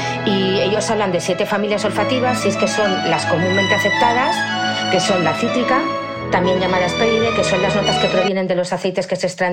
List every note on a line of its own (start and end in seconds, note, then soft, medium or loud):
0.00 1.48 E2 medium
0.00 1.11 B2 medium
0.00 1.11 B3 medium
0.00 0.34 A4 medium
0.00 1.49 E5 medium
0.00 1.44 G#5 medium
0.37 0.52 G#4 medium
0.51 0.95 B4 medium
0.95 1.01 D5 medium
1.10 1.54 E5 medium
1.56 1.70 C#5 medium
1.69 2.79 A1 medium
1.69 2.79 A2 medium
1.69 1.83 C#4 medium
1.69 1.83 E5 medium
1.84 1.98 E4 medium
1.84 1.98 C#5 medium
1.98 2.13 C#4 medium
1.98 2.11 C#5 medium
1.98 2.13 E5 medium
1.98 2.12 C#6 medium
2.12 2.26 E4 medium
2.12 2.26 C#5 medium
2.12 2.18 D5 medium
2.12 2.18 D6 medium
2.26 2.39 C#4 medium
2.26 2.40 E5 medium
2.26 2.32 E5 medium
2.26 2.40 E6 medium
2.41 2.55 E4 soft
2.41 2.55 C#5 medium
2.41 2.55 D5 medium
2.41 2.47 D6 medium
2.54 2.69 C#4 medium
2.54 2.60 E5 medium
2.54 2.69 E5 medium
2.54 2.69 E6 medium
2.68 2.83 E4 medium
2.68 2.83 C#5 medium
2.68 2.82 G#5 medium
2.68 2.83 G#6 medium
2.81 3.96 G#1 medium
2.81 3.96 G#2 medium
2.81 2.96 D4 medium
2.81 2.96 D5 medium
2.81 3.10 F#5 medium
2.81 3.12 F#6 medium
2.98 3.12 E4 medium
2.98 3.12 E5 medium
3.09 3.26 D4 medium
3.09 3.26 D5 medium
3.09 3.24 E5 medium
3.09 3.18 E6 medium
3.22 3.40 E4 medium
3.22 3.38 G#5 medium
3.26 3.40 E5 medium
3.26 3.32 G#6 medium
3.35 3.93 B5 medium
3.35 3.94 B6 loud
3.40 3.53 D4 medium
3.40 3.53 D5 medium
3.54 3.68 E4 medium
3.54 3.68 E5 medium
3.68 3.82 D4 medium
3.68 3.82 D5 medium
3.82 3.94 E4 medium
3.82 3.95 E5 medium
3.93 6.17 A1 medium
3.93 6.17 A2 medium
3.93 4.08 E4 medium
3.93 4.08 C#5 medium
3.93 4.08 A5 medium
3.93 4.10 A6 loud
4.06 4.23 C#4 medium
4.06 4.23 E5 medium
4.06 4.21 B5 medium
4.06 4.15 B6 medium
4.22 4.37 E4 medium
4.22 4.37 C#5 medium
4.22 4.36 A5 medium
4.22 4.36 A6 loud
4.35 4.51 C#4 medium
4.35 4.51 E5 medium
4.35 4.49 G#5 medium
4.35 4.50 G#6 medium
4.48 4.64 E4 medium
4.48 4.63 C#5 medium
4.48 5.04 F#5 medium
4.48 5.05 F#6 loud
4.64 4.78 C#4 medium
4.64 4.78 E5 medium
4.78 4.92 E4 medium
4.78 4.92 C#5 medium
4.92 5.06 C#4 medium
4.92 5.06 E5 medium
5.04 5.19 E4 medium
5.04 5.19 C#5 medium
5.04 5.47 E5 medium
5.04 5.48 E6 medium
5.20 5.34 C#4 medium
5.20 5.34 E5 medium
5.34 5.48 E4 medium
5.34 5.48 C#5 medium
5.47 5.62 C#4 medium
5.47 5.61 D5 medium
5.47 5.62 E5 medium
5.47 5.62 D6 medium
5.61 5.75 E4 medium
5.61 6.16 C#5 medium
5.61 5.75 C#5 medium
5.61 6.15 C#6 medium
5.76 5.90 C#4 medium
5.76 5.90 E5 medium
5.89 6.03 E4 medium
5.89 6.03 C#5 medium
6.03 6.17 C#4 medium
6.03 6.16 E5 medium
6.16 7.25 E1 medium
6.16 7.25 E2 medium
6.16 6.29 G#3 medium
6.16 6.29 G#4 medium
6.30 6.44 B3 medium
6.30 6.44 B4 medium
6.43 6.58 G#3 medium
6.43 6.58 G#4 medium
6.43 6.49 B4 medium
6.43 6.57 B5 medium
6.57 6.72 B3 medium
6.57 6.72 B4 medium
6.57 6.63 C#5 medium
6.57 6.71 C#6 medium
6.71 6.84 G#3 medium
6.71 6.84 G#4 medium
6.71 7.27 D5 medium
6.71 7.27 D6 loud
6.85 6.99 B3 medium
6.85 6.99 B4 medium
7.00 7.14 G#3 medium
7.00 7.14 G#4 medium
7.14 7.28 B3 medium
7.14 7.28 B4 medium
7.27 8.28 D#2 medium
7.27 7.40 A3 medium
7.27 7.40 A4 medium
7.27 7.55 D#5 loud
7.27 7.55 D#6 medium
7.41 7.55 B3 medium
7.41 7.55 B4 medium
7.55 7.68 A3 medium
7.55 7.68 A4 medium
7.55 7.69 B4 medium
7.55 7.69 B5 medium
7.68 7.82 B3 medium
7.68 7.82 B4 medium
7.68 7.83 D#5 medium
7.68 7.74 D#6 medium
7.82 7.95 A3 medium
7.82 7.95 A4 medium
7.82 7.95 F#5 loud
7.82 7.96 F#6 loud
7.96 8.10 B3 medium
7.96 8.10 B4 medium
7.96 8.10 E5 medium
7.96 8.09 E6 loud
8.09 8.23 A3 medium
8.09 8.23 A4 medium
8.09 8.23 D#5 loud
8.09 8.23 D#6 loud
8.22 8.28 B3 medium
8.22 8.28 B4 medium
8.22 8.28 F#5 medium
8.22 8.28 F#6 loud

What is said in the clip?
y ellos hablan de siete familias olfativas, seis que son las comúnmente aceptadas, que son la cítrica, también llamada asperide, que son las notas que provienen de los aceites que se extraen